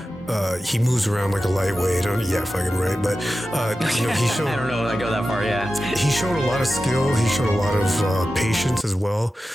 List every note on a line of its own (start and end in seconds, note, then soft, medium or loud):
0.00 0.15 A#3 soft
0.06 0.38 F1 soft
0.06 0.38 F1 medium
0.06 0.38 F2 soft
0.06 0.80 F3 soft
0.06 0.99 C4 medium
0.06 1.00 C4 soft
0.16 0.84 A#3 soft
0.25 1.00 F4 soft
0.35 1.10 C5 soft
0.45 0.84 A#4 soft
0.45 0.52 C6 medium
0.54 2.33 F5 soft
0.63 0.82 A#5 soft
0.63 1.21 C6 soft
0.73 0.84 A#5 soft
0.82 1.14 F1 soft
0.82 1.14 F2 medium
0.82 2.33 F3 soft
0.82 1.20 A5 soft
0.91 1.21 A3 soft
1.01 2.12 A#2 medium
1.01 1.09 F4 soft
1.06 3.37 A#3 soft
1.10 2.28 F4 soft
1.10 1.22 C5 soft
1.15 2.34 F4 medium
1.15 2.31 C#5 soft
1.15 1.37 A#6 medium
1.20 3.45 A#1 medium
1.20 3.39 A#1 medium
1.20 3.38 A#2 medium
1.20 1.38 A#4 medium
1.20 1.28 A#4 medium
1.20 2.28 C#5 medium
1.20 2.33 F5 medium
1.20 1.28 A#5 medium
1.38 1.57 F#4 medium
1.38 1.58 C#5 medium
1.38 1.47 F#5 medium
1.38 1.56 F#6 medium
1.57 1.70 C#4 medium
1.57 1.71 F4 medium
1.57 1.77 F4 medium
1.57 1.76 A#4 medium
1.57 1.76 F5 medium
1.57 1.75 F6 medium
1.76 1.95 D#4 medium
1.76 1.95 C#5 medium
1.76 1.84 D#5 medium
1.76 1.94 D#6 medium
1.95 2.13 C#4 medium
1.95 2.09 C#4 medium
1.95 2.08 F4 medium
1.95 2.12 A#4 medium
1.95 2.13 C#5 medium
1.95 2.12 C#6 medium
2.13 3.35 A#2 medium
2.13 2.32 F4 medium
2.13 2.31 C#5 medium
2.13 2.31 F5 medium
2.13 2.31 F6 medium
2.18 3.28 C4 medium
2.22 3.39 D#4 soft
2.27 2.48 A#4 medium
2.27 3.37 C5 soft
2.31 2.39 D#4 medium
2.31 3.42 D#4 medium
2.31 4.49 C5 medium
2.31 2.40 D#5 medium
2.31 3.42 F#5 medium
2.31 2.49 D#6 medium
2.50 2.59 F#4 medium
2.50 2.69 C5 medium
2.50 2.69 F#5 medium
2.50 2.67 F#6 medium
2.68 2.81 C4 medium
2.68 2.81 D#4 medium
2.68 2.77 F4 medium
2.68 2.87 A#4 medium
2.68 2.76 F5 medium
2.68 2.86 F6 medium
2.87 3.06 D#4 medium
2.87 3.05 C5 medium
2.87 2.95 D#5 medium
2.87 3.04 D#6 medium
3.05 3.20 C4 medium
3.05 3.21 D#4 medium
3.05 3.42 F#4 medium
3.05 3.23 A#4 medium
3.05 3.42 F#5 medium
3.05 3.40 F#6 medium
3.25 4.45 A2 medium
3.25 3.43 C5 medium
3.29 4.47 C4 soft
3.34 4.42 F4 medium
3.38 4.52 C5 soft
3.43 4.52 A1 medium
3.43 4.53 A1 medium
3.43 4.53 A2 medium
3.43 5.58 F4 medium
3.43 3.60 A4 medium
3.43 3.50 A4 medium
3.43 5.37 F5 medium
3.43 3.61 A5 medium
3.43 3.60 A6 loud
3.61 3.69 F4 medium
3.61 3.80 C5 medium
3.61 3.80 F5 medium
3.61 3.78 F6 medium
3.79 3.93 C4 medium
3.79 3.87 D#4 medium
3.79 3.93 F4 medium
3.79 3.98 A4 medium
3.79 3.98 D#5 medium
3.79 3.96 D#6 medium
3.98 4.05 C#4 medium
3.98 4.16 C5 medium
3.98 4.17 C#5 medium
3.98 4.16 C#6 medium
4.15 4.34 C4 medium
4.15 4.29 C4 medium
4.15 4.30 F4 medium
4.15 4.32 A4 medium
4.15 4.34 C5 medium
4.15 4.33 C6 medium
4.34 5.54 A#2 medium
4.34 4.41 D#4 medium
4.34 4.52 C5 medium
4.34 4.42 D#5 medium
4.34 4.52 D#6 medium
4.39 5.56 C#4 medium
4.43 5.51 F4 medium
4.48 5.61 A#1 medium
4.48 5.61 A#4 medium
4.52 5.61 A#1 medium
4.52 5.62 A#2 medium
4.52 4.59 C#4 medium
4.52 4.69 A#4 medium
4.52 5.63 C#5 medium
4.52 4.71 C#5 medium
4.52 4.70 C#6 medium
4.70 4.77 F4 medium
4.70 4.89 C#5 medium
4.70 4.78 F5 medium
4.70 4.87 F6 loud
4.87 5.03 C#4 medium
4.87 4.96 D#4 loud
4.87 5.03 F4 medium
4.87 5.07 A#4 medium
4.87 4.95 D#5 loud
4.87 5.06 D#6 medium
5.05 5.15 C#4 medium
5.05 5.12 C#5 medium
5.05 5.25 C#5 medium
5.05 5.24 C#6 loud
5.22 5.39 C#4 medium
5.22 5.38 F4 medium
5.22 5.61 F4 medium
5.22 5.42 A#4 medium
5.22 5.59 F5 medium
5.22 5.59 F6 medium
5.43 6.64 G#2 medium
5.43 5.62 C#5 medium
5.48 6.66 C4 medium
5.52 6.68 F4 medium
5.57 6.69 G#1 medium
5.57 6.72 F4 medium
5.57 6.70 C5 medium
5.57 6.73 F5 medium
5.57 6.14 G#5 loud
5.57 6.12 G#6 loud
5.61 6.69 G#1 medium
5.61 6.69 G#2 medium
5.61 6.16 G#4 medium
5.61 6.71 C5 medium
5.61 5.79 G#5 medium
5.80 5.98 F5 medium
5.97 6.13 C4 medium
5.97 6.12 F4 medium
5.97 6.16 G#5 medium
6.15 6.34 A#4 loud
6.15 6.34 F5 medium
6.15 6.23 A#5 loud
6.15 6.33 A#6 loud
6.34 6.49 C4 medium
6.34 6.49 F4 medium
6.34 6.52 C5 loud
6.34 6.52 G#5 medium
6.34 6.42 C6 loud
6.34 6.51 C7 loud
6.52 7.73 F#2 medium
6.52 6.71 G#4 loud
6.52 6.71 F5 medium
6.52 6.71 G#5 loud
6.52 6.70 G#6 loud
6.57 7.66 A#3 medium
6.61 7.70 D#4 medium
6.66 7.80 C#5 medium
6.70 7.79 F#1 medium
6.70 7.82 F#1 medium
6.70 7.79 F#2 medium
6.70 7.63 D#4 medium
6.70 6.79 A#4 loud
6.70 6.89 C#5 medium
6.70 7.64 C#5 medium
6.70 7.79 F#5 medium
6.70 6.89 A#5 loud
6.70 6.88 A#6 loud
6.89 7.08 C5 loud
6.89 7.08 D#5 medium
6.89 7.08 C6 medium
6.89 7.06 C7 loud
7.07 7.21 C#4 medium
7.07 7.21 D#4 medium
7.07 7.15 A#4 loud
7.07 7.26 C#5 medium
7.07 7.26 A#5 loud
7.07 7.25 A#6 loud
7.26 7.44 C5 medium
7.26 7.44 D#5 medium
7.26 7.34 C6 loud
7.26 7.43 C7 loud
7.43 7.59 C#4 medium
7.43 7.59 D#4 medium
7.43 7.61 C#5 medium
7.43 7.52 C#5 loud
7.43 7.52 C#6 loud
7.43 7.61 C#7 loud
7.63 8.10 D#3 medium
7.63 7.81 A#4 medium
7.63 7.81 D#5 medium
7.63 7.81 A#5 loud
7.63 7.80 A#6 loud
7.67 8.03 A#3 medium
7.72 8.15 D#4 medium
7.76 8.15 C4 medium
7.76 8.15 D#4 medium
7.76 8.17 C5 medium
7.76 8.15 F#5 medium
7.80 8.17 D#2 medium
7.80 8.18 D#2 medium
7.80 8.20 D#4 medium
7.80 8.00 F#4 loud
7.80 7.99 A#4 medium
7.80 8.20 C5 medium
7.80 7.88 F#5 loud
7.80 7.98 F#6 loud
7.98 8.48 E3 medium
7.98 8.07 D#4 medium
7.98 8.18 C5 medium
7.98 8.07 D#5 medium
7.98 8.16 D#6 medium
8.04 8.50 A#3 medium
8.09 8.53 G4 medium
8.13 8.55 G4 medium
8.13 8.55 C#5 medium
8.13 8.55 G5 medium
8.13 8.34 C6 loud
8.17 8.56 E1 medium
8.17 8.55 E1 medium
8.17 8.55 E2 medium
8.17 8.37 C4 loud
8.17 8.55 C#4 medium
8.17 8.57 E4 medium
8.17 8.36 A#4 medium
8.17 8.26 C5 medium
8.17 8.55 C#5 medium
8.35 8.81 F3 medium
8.35 8.56 A#3 medium
8.35 8.44 A#4 medium
8.35 8.53 A#5 medium
8.39 8.81 C4 medium
8.39 8.57 C#5 medium
8.46 8.81 F4 soft
8.51 8.81 C5 soft
8.51 8.81 F5 medium
8.51 8.71 A5 medium
8.55 8.81 F1 medium
8.55 8.81 F2 medium
8.55 8.63 A3 medium
8.55 8.81 C4 medium
8.55 8.81 F4 medium
8.55 8.74 A4 medium
8.55 8.81 C5 medium
8.73 8.81 A#2 medium
8.73 8.81 C4 medium
8.73 8.81 C5 medium
8.73 8.81 C6 medium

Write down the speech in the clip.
Uh, he moves around like a lightweight. Yeah, fucking right. But uh, you know, he showed. I don't know. If I go that far. Yeah. he showed a lot of skill. He showed a lot of uh, patience as well.